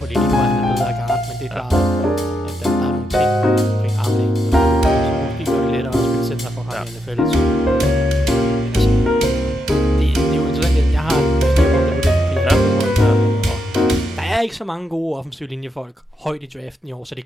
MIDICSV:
0, 0, Header, 1, 5, 480
1, 0, Start_track
1, 0, Tempo, 469116
1, 311, Time_signature, 3, 2, 24, 8
1, 14701, End_track
2, 0, Start_track
2, 0, Title_t, "Grand piano"
2, 0, Program_c, 0, 0
2, 154, Note_on_c, 0, 56, 69
2, 157, Note_on_c, 0, 60, 55
2, 157, Note_on_c, 0, 62, 60
2, 157, Note_on_c, 0, 65, 70
2, 339, Note_on_c, 0, 80, 83
2, 633, Note_off_c, 0, 80, 0
2, 646, Note_on_c, 0, 79, 77
2, 760, Note_off_c, 0, 56, 0
2, 761, Note_off_c, 0, 60, 0
2, 761, Note_off_c, 0, 62, 0
2, 761, Note_off_c, 0, 65, 0
2, 794, Note_off_c, 0, 79, 0
2, 822, Note_on_c, 0, 77, 68
2, 1106, Note_off_c, 0, 77, 0
2, 1121, Note_on_c, 0, 77, 79
2, 1214, Note_off_c, 0, 77, 0
2, 1751, Note_on_c, 0, 56, 52
2, 1753, Note_on_c, 0, 60, 48
2, 1753, Note_on_c, 0, 62, 49
2, 1757, Note_on_c, 0, 65, 60
2, 1767, Note_on_c, 0, 77, 60
2, 1771, Note_on_c, 0, 72, 52
2, 1773, Note_on_c, 0, 74, 52
2, 2036, Note_off_c, 0, 56, 0
2, 2036, Note_off_c, 0, 60, 0
2, 2037, Note_off_c, 0, 62, 0
2, 2038, Note_off_c, 0, 65, 0
2, 2040, Note_on_c, 0, 73, 42
2, 2060, Note_off_c, 0, 73, 0
2, 2066, Note_off_c, 0, 77, 0
2, 2067, Note_off_c, 0, 74, 0
2, 2068, Note_off_c, 0, 72, 0
2, 2083, Note_on_c, 0, 74, 56
2, 2091, Note_on_c, 0, 62, 49
2, 2091, Note_on_c, 0, 68, 53
2, 2091, Note_on_c, 0, 70, 49
2, 2521, Note_off_c, 0, 74, 0
2, 2525, Note_off_c, 0, 62, 0
2, 2525, Note_off_c, 0, 68, 0
2, 2525, Note_off_c, 0, 70, 0
2, 2709, Note_on_c, 0, 56, 55
2, 2709, Note_on_c, 0, 60, 53
2, 2710, Note_on_c, 0, 62, 55
2, 2711, Note_on_c, 0, 65, 65
2, 2994, Note_off_c, 0, 56, 0
2, 2994, Note_off_c, 0, 60, 0
2, 2995, Note_off_c, 0, 62, 0
2, 2995, Note_off_c, 0, 65, 0
2, 3206, Note_on_c, 0, 78, 84
2, 3210, Note_on_c, 0, 66, 60
2, 3211, Note_on_c, 0, 72, 61
2, 3213, Note_on_c, 0, 75, 69
2, 3495, Note_off_c, 0, 66, 0
2, 3504, Note_off_c, 0, 72, 0
2, 3505, Note_off_c, 0, 78, 0
2, 3506, Note_on_c, 0, 60, 61
2, 3507, Note_on_c, 0, 58, 72
2, 3508, Note_off_c, 0, 75, 0
2, 3511, Note_on_c, 0, 63, 67
2, 3511, Note_on_c, 0, 66, 85
2, 3519, Note_on_c, 0, 72, 46
2, 3523, Note_on_c, 0, 70, 47
2, 3523, Note_on_c, 0, 75, 57
2, 3651, Note_off_c, 0, 58, 0
2, 3651, Note_off_c, 0, 60, 0
2, 3653, Note_off_c, 0, 66, 0
2, 3654, Note_off_c, 0, 63, 0
2, 3959, Note_off_c, 0, 72, 0
2, 3961, Note_off_c, 0, 70, 0
2, 3961, Note_off_c, 0, 75, 0
2, 4153, Note_on_c, 0, 58, 50
2, 4159, Note_on_c, 0, 63, 44
2, 4160, Note_on_c, 0, 60, 44
2, 4160, Note_on_c, 0, 66, 50
2, 4612, Note_off_c, 0, 58, 0
2, 4628, Note_on_c, 0, 58, 64
2, 4629, Note_on_c, 0, 65, 57
2, 4630, Note_on_c, 0, 61, 56
2, 4633, Note_off_c, 0, 60, 0
2, 4633, Note_off_c, 0, 63, 0
2, 4633, Note_off_c, 0, 66, 0
2, 4633, Note_on_c, 0, 67, 61
2, 4646, Note_on_c, 0, 79, 67
2, 4647, Note_on_c, 0, 77, 67
2, 4647, Note_on_c, 0, 82, 84
2, 4654, Note_on_c, 0, 70, 64
2, 4942, Note_off_c, 0, 79, 0
2, 4946, Note_off_c, 0, 67, 0
2, 4946, Note_off_c, 0, 77, 0
2, 4946, Note_off_c, 0, 82, 0
2, 4949, Note_off_c, 0, 70, 0
2, 4957, Note_on_c, 0, 79, 76
2, 4961, Note_on_c, 0, 67, 62
2, 4962, Note_on_c, 0, 73, 64
2, 4962, Note_on_c, 0, 75, 69
2, 5362, Note_off_c, 0, 58, 0
2, 5362, Note_off_c, 0, 65, 0
2, 5363, Note_off_c, 0, 61, 0
2, 5398, Note_off_c, 0, 79, 0
2, 5400, Note_off_c, 0, 67, 0
2, 5401, Note_off_c, 0, 73, 0
2, 5401, Note_off_c, 0, 75, 0
2, 5591, Note_on_c, 0, 58, 62
2, 5594, Note_on_c, 0, 61, 48
2, 5599, Note_on_c, 0, 65, 51
2, 5600, Note_on_c, 0, 67, 65
2, 5875, Note_off_c, 0, 58, 0
2, 5877, Note_off_c, 0, 61, 0
2, 5879, Note_off_c, 0, 65, 0
2, 5880, Note_off_c, 0, 67, 0
2, 6071, Note_on_c, 0, 61, 51
2, 6072, Note_on_c, 0, 58, 50
2, 6074, Note_on_c, 0, 65, 49
2, 6078, Note_on_c, 0, 67, 62
2, 6356, Note_off_c, 0, 58, 0
2, 6356, Note_off_c, 0, 61, 0
2, 6357, Note_off_c, 0, 65, 0
2, 6359, Note_off_c, 0, 67, 0
2, 7349, Note_on_c, 0, 70, 65
2, 7351, Note_on_c, 0, 51, 61
2, 7351, Note_on_c, 0, 58, 53
2, 7351, Note_on_c, 0, 65, 58
2, 7352, Note_on_c, 0, 61, 53
2, 7489, Note_off_c, 0, 58, 0
2, 7491, Note_off_c, 0, 65, 0
2, 7492, Note_off_c, 0, 61, 0
2, 7504, Note_on_c, 0, 58, 56
2, 7507, Note_on_c, 0, 65, 53
2, 7508, Note_on_c, 0, 61, 54
2, 7510, Note_on_c, 0, 67, 69
2, 7846, Note_on_c, 0, 72, 76
2, 7958, Note_off_c, 0, 70, 0
2, 7959, Note_off_c, 0, 51, 0
2, 7994, Note_off_c, 0, 72, 0
2, 8012, Note_on_c, 0, 73, 78
2, 8241, Note_off_c, 0, 58, 0
2, 8243, Note_off_c, 0, 61, 0
2, 8243, Note_off_c, 0, 65, 0
2, 8244, Note_off_c, 0, 67, 0
2, 8448, Note_off_c, 0, 73, 0
2, 8467, Note_on_c, 0, 58, 59
2, 8471, Note_on_c, 0, 61, 55
2, 8473, Note_on_c, 0, 65, 53
2, 8477, Note_on_c, 0, 67, 66
2, 8755, Note_off_c, 0, 58, 0
2, 8757, Note_off_c, 0, 61, 0
2, 8758, Note_off_c, 0, 65, 0
2, 8760, Note_off_c, 0, 67, 0
2, 8955, Note_on_c, 0, 58, 55
2, 8958, Note_on_c, 0, 66, 57
2, 8959, Note_on_c, 0, 63, 44
2, 8961, Note_on_c, 0, 60, 50
2, 9271, Note_on_c, 0, 70, 86
2, 9427, Note_off_c, 0, 70, 0
2, 9447, Note_on_c, 0, 72, 62
2, 9688, Note_off_c, 0, 58, 0
2, 9689, Note_off_c, 0, 66, 0
2, 9690, Note_off_c, 0, 63, 0
2, 9691, Note_off_c, 0, 60, 0
2, 9886, Note_off_c, 0, 72, 0
2, 9914, Note_on_c, 0, 60, 51
2, 9916, Note_on_c, 0, 58, 55
2, 9917, Note_on_c, 0, 68, 59
2, 9920, Note_on_c, 0, 63, 54
2, 10199, Note_off_c, 0, 60, 0
2, 10200, Note_off_c, 0, 58, 0
2, 10201, Note_off_c, 0, 68, 0
2, 10202, Note_off_c, 0, 63, 0
2, 10393, Note_on_c, 0, 58, 57
2, 10396, Note_on_c, 0, 61, 48
2, 10398, Note_on_c, 0, 65, 47
2, 10401, Note_on_c, 0, 67, 60
2, 11127, Note_off_c, 0, 58, 0
2, 11129, Note_off_c, 0, 61, 0
2, 11130, Note_off_c, 0, 65, 0
2, 11131, Note_off_c, 0, 67, 0
2, 11351, Note_on_c, 0, 58, 55
2, 11355, Note_on_c, 0, 61, 49
2, 11355, Note_on_c, 0, 65, 50
2, 11355, Note_on_c, 0, 67, 57
2, 11374, Note_on_c, 0, 70, 71
2, 11638, Note_off_c, 0, 58, 0
2, 11640, Note_off_c, 0, 61, 0
2, 11640, Note_off_c, 0, 65, 0
2, 11640, Note_off_c, 0, 67, 0
2, 11672, Note_off_c, 0, 70, 0
2, 11687, Note_on_c, 0, 72, 78
2, 11836, Note_off_c, 0, 72, 0
2, 11837, Note_on_c, 0, 58, 59
2, 11840, Note_on_c, 0, 65, 54
2, 11841, Note_on_c, 0, 61, 56
2, 11842, Note_on_c, 0, 67, 70
2, 11854, Note_on_c, 0, 73, 83
2, 11999, Note_off_c, 0, 73, 0
2, 12009, Note_on_c, 0, 72, 79
2, 12121, Note_off_c, 0, 58, 0
2, 12122, Note_off_c, 0, 65, 0
2, 12123, Note_off_c, 0, 61, 0
2, 12123, Note_off_c, 0, 67, 0
2, 12156, Note_off_c, 0, 72, 0
2, 12192, Note_on_c, 0, 73, 67
2, 12328, Note_off_c, 0, 73, 0
2, 12346, Note_on_c, 0, 75, 77
2, 12638, Note_off_c, 0, 75, 0
2, 12651, Note_on_c, 0, 73, 80
2, 12795, Note_on_c, 0, 58, 60
2, 12795, Note_on_c, 0, 65, 48
2, 12798, Note_off_c, 0, 73, 0
2, 12798, Note_on_c, 0, 61, 53
2, 12801, Note_on_c, 0, 67, 64
2, 12832, Note_on_c, 0, 72, 76
2, 13080, Note_off_c, 0, 58, 0
2, 13080, Note_off_c, 0, 65, 0
2, 13081, Note_off_c, 0, 61, 0
2, 13083, Note_off_c, 0, 67, 0
2, 13121, Note_off_c, 0, 72, 0
2, 13134, Note_on_c, 0, 71, 77
2, 13274, Note_on_c, 0, 58, 57
2, 13278, Note_on_c, 0, 60, 56
2, 13279, Note_off_c, 0, 71, 0
2, 13280, Note_on_c, 0, 63, 49
2, 13282, Note_on_c, 0, 66, 65
2, 13304, Note_on_c, 0, 70, 73
2, 13559, Note_off_c, 0, 58, 0
2, 13561, Note_off_c, 0, 60, 0
2, 13562, Note_off_c, 0, 63, 0
2, 13563, Note_off_c, 0, 66, 0
2, 14069, Note_on_c, 0, 60, 64
2, 14071, Note_on_c, 0, 58, 73
2, 14076, Note_on_c, 0, 66, 75
2, 14077, Note_on_c, 0, 63, 70
2, 14206, Note_off_c, 0, 70, 0
2, 14214, Note_off_c, 0, 60, 0
2, 14215, Note_off_c, 0, 58, 0
2, 14218, Note_off_c, 0, 63, 0
2, 14218, Note_off_c, 0, 66, 0
2, 14701, End_track
3, 0, Start_track
3, 0, Title_t, "Upright bass"
3, 0, Program_c, 1, 32
3, 0, Note_on_c, 1, 39, 74
3, 267, Note_off_c, 1, 39, 0
3, 311, Note_on_c, 1, 34, 74
3, 1707, Note_off_c, 1, 34, 0
3, 1740, Note_on_c, 1, 41, 76
3, 3142, Note_off_c, 1, 41, 0
3, 3182, Note_on_c, 1, 44, 80
3, 4583, Note_off_c, 1, 44, 0
3, 4622, Note_on_c, 1, 39, 72
3, 6024, Note_off_c, 1, 39, 0
3, 6063, Note_on_c, 1, 34, 76
3, 7303, Note_off_c, 1, 34, 0
3, 7501, Note_on_c, 1, 39, 78
3, 7669, Note_off_c, 1, 39, 0
3, 7669, Note_on_c, 1, 37, 47
3, 7829, Note_off_c, 1, 37, 0
3, 7837, Note_on_c, 1, 34, 56
3, 7982, Note_off_c, 1, 34, 0
3, 7990, Note_on_c, 1, 37, 82
3, 8456, Note_off_c, 1, 37, 0
3, 8468, Note_on_c, 1, 34, 74
3, 8935, Note_off_c, 1, 34, 0
3, 8952, Note_on_c, 1, 32, 83
3, 9247, Note_off_c, 1, 32, 0
3, 9426, Note_on_c, 1, 36, 89
3, 9724, Note_off_c, 1, 36, 0
3, 9908, Note_on_c, 1, 37, 80
3, 10375, Note_off_c, 1, 37, 0
3, 10384, Note_on_c, 1, 39, 73
3, 10853, Note_off_c, 1, 39, 0
3, 10867, Note_on_c, 1, 36, 81
3, 11165, Note_off_c, 1, 36, 0
3, 11349, Note_on_c, 1, 37, 82
3, 11816, Note_off_c, 1, 37, 0
3, 11821, Note_on_c, 1, 39, 78
3, 12292, Note_off_c, 1, 39, 0
3, 12313, Note_on_c, 1, 41, 91
3, 12778, Note_off_c, 1, 41, 0
3, 12789, Note_on_c, 1, 43, 80
3, 13251, Note_off_c, 1, 43, 0
3, 13258, Note_on_c, 1, 44, 71
3, 13730, Note_off_c, 1, 44, 0
3, 13745, Note_on_c, 1, 42, 86
3, 14213, Note_off_c, 1, 42, 0
3, 14229, Note_on_c, 1, 41, 87
3, 14694, Note_off_c, 1, 41, 0
3, 14701, End_track
4, 0, Start_track
4, 0, Title_t, "Muted upright bass strokes"
4, 7342, Note_on_c, 9, 29, 31
4, 7444, Note_off_c, 9, 29, 0
4, 9267, Note_on_c, 9, 29, 33
4, 9369, Note_off_c, 9, 29, 0
4, 9753, Note_on_c, 9, 29, 38
4, 9855, Note_off_c, 9, 29, 0
4, 11185, Note_on_c, 9, 29, 35
4, 11287, Note_off_c, 9, 29, 0
4, 14701, End_track
5, 0, Start_track
5, 0, Title_t, "Drums"
5, 148, Note_on_c, 9, 46, 34
5, 250, Note_off_c, 9, 46, 0
5, 301, Note_on_c, 9, 46, 39
5, 403, Note_off_c, 9, 46, 0
5, 783, Note_on_c, 9, 42, 43
5, 885, Note_off_c, 9, 42, 0
5, 1103, Note_on_c, 9, 46, 33
5, 1205, Note_off_c, 9, 46, 0
5, 1262, Note_on_c, 9, 46, 35
5, 1364, Note_off_c, 9, 46, 0
5, 1742, Note_on_c, 9, 46, 42
5, 1844, Note_off_c, 9, 46, 0
5, 2225, Note_on_c, 9, 42, 43
5, 2328, Note_off_c, 9, 42, 0
5, 2538, Note_on_c, 9, 46, 31
5, 2640, Note_off_c, 9, 46, 0
5, 2702, Note_on_c, 9, 42, 42
5, 2804, Note_off_c, 9, 42, 0
5, 3175, Note_on_c, 9, 46, 39
5, 3278, Note_off_c, 9, 46, 0
5, 3657, Note_on_c, 9, 42, 47
5, 3760, Note_off_c, 9, 42, 0
5, 3974, Note_on_c, 9, 46, 33
5, 4077, Note_off_c, 9, 46, 0
5, 4132, Note_on_c, 9, 42, 45
5, 4234, Note_off_c, 9, 42, 0
5, 4455, Note_on_c, 9, 46, 33
5, 4557, Note_off_c, 9, 46, 0
5, 4620, Note_on_c, 9, 46, 41
5, 4722, Note_off_c, 9, 46, 0
5, 4940, Note_on_c, 9, 36, 77
5, 4940, Note_on_c, 9, 51, 65
5, 5042, Note_off_c, 9, 51, 0
5, 5043, Note_off_c, 9, 36, 0
5, 5582, Note_on_c, 9, 42, 46
5, 5684, Note_off_c, 9, 42, 0
5, 6061, Note_on_c, 9, 46, 42
5, 6163, Note_off_c, 9, 46, 0
5, 6538, Note_on_c, 9, 42, 46
5, 6640, Note_off_c, 9, 42, 0
5, 6860, Note_on_c, 9, 46, 34
5, 6963, Note_off_c, 9, 46, 0
5, 7024, Note_on_c, 9, 46, 37
5, 7127, Note_off_c, 9, 46, 0
5, 7499, Note_on_c, 9, 51, 54
5, 7602, Note_off_c, 9, 51, 0
5, 7982, Note_on_c, 9, 44, 50
5, 7982, Note_on_c, 9, 51, 60
5, 8085, Note_off_c, 9, 44, 0
5, 8085, Note_off_c, 9, 51, 0
5, 8299, Note_on_c, 9, 51, 37
5, 8401, Note_off_c, 9, 51, 0
5, 8461, Note_on_c, 9, 44, 44
5, 8461, Note_on_c, 9, 51, 64
5, 8563, Note_off_c, 9, 44, 0
5, 8563, Note_off_c, 9, 51, 0
5, 8947, Note_on_c, 9, 51, 54
5, 9050, Note_off_c, 9, 51, 0
5, 9425, Note_on_c, 9, 44, 51
5, 9425, Note_on_c, 9, 51, 59
5, 9527, Note_off_c, 9, 44, 0
5, 9527, Note_off_c, 9, 51, 0
5, 9902, Note_on_c, 9, 51, 50
5, 10004, Note_off_c, 9, 51, 0
5, 10385, Note_on_c, 9, 51, 53
5, 10487, Note_off_c, 9, 51, 0
5, 10868, Note_on_c, 9, 44, 51
5, 10868, Note_on_c, 9, 51, 57
5, 10971, Note_off_c, 9, 44, 0
5, 10971, Note_off_c, 9, 51, 0
5, 11187, Note_on_c, 9, 36, 47
5, 11289, Note_off_c, 9, 36, 0
5, 11356, Note_on_c, 9, 44, 51
5, 11356, Note_on_c, 9, 51, 60
5, 11459, Note_off_c, 9, 44, 0
5, 11459, Note_off_c, 9, 51, 0
5, 11675, Note_on_c, 9, 51, 43
5, 11778, Note_off_c, 9, 51, 0
5, 11831, Note_on_c, 9, 51, 57
5, 11933, Note_off_c, 9, 51, 0
5, 12307, Note_on_c, 9, 44, 44
5, 12307, Note_on_c, 9, 51, 59
5, 12410, Note_off_c, 9, 44, 0
5, 12410, Note_off_c, 9, 51, 0
5, 12787, Note_on_c, 9, 44, 59
5, 12787, Note_on_c, 9, 51, 65
5, 12890, Note_off_c, 9, 44, 0
5, 12890, Note_off_c, 9, 51, 0
5, 13100, Note_on_c, 9, 51, 46
5, 13203, Note_off_c, 9, 51, 0
5, 13259, Note_on_c, 9, 51, 54
5, 13361, Note_off_c, 9, 51, 0
5, 13745, Note_on_c, 9, 44, 49
5, 13745, Note_on_c, 9, 51, 60
5, 13848, Note_off_c, 9, 44, 0
5, 13848, Note_off_c, 9, 51, 0
5, 14062, Note_on_c, 9, 51, 43
5, 14164, Note_off_c, 9, 51, 0
5, 14219, Note_on_c, 9, 44, 46
5, 14219, Note_on_c, 9, 51, 67
5, 14321, Note_off_c, 9, 44, 0
5, 14321, Note_off_c, 9, 51, 0
5, 14701, End_track
0, 0, End_of_file